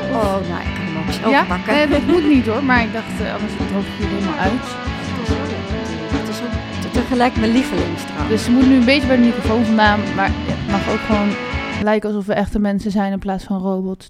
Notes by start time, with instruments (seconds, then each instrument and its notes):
Already playing: overdriven electric guitar C4 F4, analog synth lead D5
0.01 picked electric bass C2, overdriven electric guitar G3, snare, closed hi-hat
0.13 closed hi-hat
0.22 overdriven electric guitar C4, kick, snare, closed hi-hat
0.34 picked electric bass F2
0.43 picked electric bass F1, overdriven electric guitar A4, closed hi-hat
0.63 picked electric bass G1, distorted electric guitar G2 D3 B3 D4, overdriven electric guitar G3, kick, closed hi-hat
0.68 distorted electric guitar G4
0.87 closed hi-hat
0.96 picked electric bass B1
1.07 overdriven electric guitar E4, kick, snare, closed hi-hat
1.28 overdriven electric guitar G3, closed hi-hat
1.39 picked electric bass B1
1.49 overdriven electric guitar D4, kick, closed hi-hat
1.70 picked electric bass D2, overdriven electric guitar G3, snare, closed hi-hat
1.91 overdriven electric guitar D4, kick, snare, closed hi-hat
2.02 picked electric bass G2
2.12 picked electric bass E2, overdriven electric guitar B4, closed hi-hat
2.34 picked electric bass G1, overdriven electric guitar G3, kick, closed hi-hat
2.55 closed hi-hat
2.64 picked electric bass B1
2.75 overdriven electric guitar E4, kick, snare, closed hi-hat
2.96 overdriven electric guitar G3, closed hi-hat
3.07 picked electric bass B1
3.17 overdriven electric guitar D4, kick, closed hi-hat
3.38 picked electric bass D2, overdriven electric guitar G3, closed hi-hat
3.48 closed hi-hat
3.58 overdriven electric guitar D4, kick, snare, closed hi-hat
3.69 picked electric bass G2
3.79 picked electric bass E2, overdriven electric guitar B4, closed hi-hat
3.99 picked electric bass A1, overdriven electric guitar A2 E3 A3 C#4 E4, analog synth lead E4, kick, ride, shaker
4.11 picked electric bass E2
4.18 overdriven electric guitar A2 E3 A3 C#4 E4, shaker
4.24 analog synth lead C#4, ride
4.32 shaker
4.41 picked electric bass A1, overdriven electric guitar A2 E3 A3 C#4 E4, kick, ride, shaker
4.45 snare
4.61 overdriven electric guitar A2 E3 A3 C#4 E4, shaker
4.65 analog synth lead B3, ride
4.73 shaker
4.82 picked electric bass A1, overdriven electric guitar A2 E3 A3 C#4 E4, shaker
4.87 analog synth lead C#4, kick, ride
5.04 picked electric bass F#1, overdriven electric guitar A2 E3 A3 C#4 E4, shaker
5.08 analog synth lead A3, ride
5.25 picked electric bass F#1, overdriven electric guitar A2 E3 A3 C#4 E4, kick, shaker
5.29 snare, ride
5.45 overdriven electric guitar A2 E3 A3 C#4 E4, shaker
5.50 analog synth lead G3, ride
5.56 shaker
5.67 picked electric bass A1, overdriven electric guitar A2 E3 A3 C#4 E4, kick, ride, shaker
5.72 analog synth lead A3
5.79 picked electric bass E2
5.87 overdriven electric guitar A2 E3 A3 C#4 E4, shaker
5.92 ride
5.98 shaker
6.09 picked electric bass A1, overdriven electric guitar A2 E3 A3 C#4 E4, kick, ride, shaker
6.14 snare
6.30 overdriven electric guitar A2 E3 A3 C#4 E4, ride, shaker
6.41 shaker
6.50 picked electric bass A1, overdriven electric guitar A2 E3 A3 C#4 E4, kick, ride, shaker
6.70 picked electric bass F#1, overdriven electric guitar A2 E3 A3 C#4 E4, shaker
6.75 ride
6.92 picked electric bass D2, overdriven electric guitar A2 E3 A3 C#4 E4, kick, snare, ride, shaker
7.14 overdriven electric guitar A2 E3 A3 C#4 E4, ride, shaker
7.25 shaker
7.34 picked electric bass G1, overdriven electric guitar G2 D3 G3 B3 D4, analog synth lead E4, kick, ride, shaker
7.47 picked electric bass D2
7.54 overdriven electric guitar G2 D3 G3 B3 D4, analog synth lead D4, ride, shaker
7.67 shaker
7.76 picked electric bass G1, overdriven electric guitar G2 D3 G3 B3 D4, kick, snare, ride, shaker
7.96 overdriven electric guitar G2 D3 G3 B3 D4, analog synth lead C#4, ride, shaker
8.07 shaker
8.18 picked electric bass G1, overdriven electric guitar G2 D3 G3 B3 D4, analog synth lead D4, kick, ride, shaker
8.38 picked electric bass E1, overdriven electric guitar G2 D3 G3 B3 D4, analog synth lead A3, ride, shaker
8.60 picked electric bass E1, overdriven electric guitar G2 D3 G3 B3 D4, kick, snare, ride, shaker
8.80 overdriven electric guitar G2 D3 G3 B3 D4, analog synth lead C#4, ride, shaker
8.93 shaker
8.99 picked electric bass G1, overdriven electric guitar G2 G3, analog synth lead D4
9.03 overdriven electric guitar D3 B3 D4, kick, ride, shaker
9.12 picked electric bass D2
9.21 overdriven electric guitar G2 D3 G3 B3 D4, ride
9.30 analog synth lead B3
9.34 shaker
9.40 overdriven electric guitar G2 D3 G3, analog synth lead C#4, ride
9.44 picked electric bass G1, overdriven electric guitar B3 D4, kick, snare, shaker
9.61 overdriven electric guitar G2 D3 G3, analog synth lead D4, ride
9.65 overdriven electric guitar B3 D4, shaker
9.75 shaker
9.83 picked electric bass G1, overdriven electric guitar G2 D3 G3 B3 D4, analog synth lead D4, kick, ride, shaker
9.98 snare
10.06 picked electric bass E1, overdriven electric guitar G2 D3 G3 B3 D4, ride, shaker
10.17 shaker
10.27 picked electric bass E1, overdriven electric guitar G2 D3 G3 B3 D4, kick, high tom, shaker
10.48 overdriven electric guitar G2 D3 G3 B3 D4, mid tom, shaker
10.59 kick, shaker
10.68 picked electric bass A1, overdriven electric guitar A2 E3 A3 C#4 E4, analog synth lead E4, kick, crash, shaker
10.73 distorted electric guitar A4
10.79 picked electric bass E2
10.89 overdriven electric guitar A2 E3 A3, analog synth lead C#4, ride, shaker
10.93 overdriven electric guitar C#4 E4, distorted electric guitar A4
11.00 shaker
11.10 picked electric bass A1, overdriven electric guitar A2 E3 A3 C#4 E4, kick, snare, ride, shaker
11.15 distorted electric guitar A4
11.30 overdriven electric guitar A2 E3 A3 C#4 E4, analog synth lead B3, ride, shaker
11.35 distorted electric guitar A4
11.41 shaker
11.50 picked electric bass A1, overdriven electric guitar A2 E3 A3, analog synth lead C#4, kick, ride, shaker
11.55 overdriven electric guitar C#4 E4, distorted electric guitar A4
11.64 snare
11.72 picked electric bass F#1, overdriven electric guitar A2 E3 A3 C#4 E4, analog synth lead A3, ride, shaker
11.77 distorted electric guitar A4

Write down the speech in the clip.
Of... Oh, nou, ik kan hem ook zelf ja? pakken. Nee, dat moet niet hoor. Maar ik dacht, eh, anders dan droog je hier helemaal uit. Oh, het is wel lekker thee. Dat is ook te- tegelijk mijn lievelingsdrank. Dus ze moet nu een beetje bij de microfoon vandaan. Maar ja, het mag ook gewoon lijken alsof we echte mensen zijn in plaats van robots.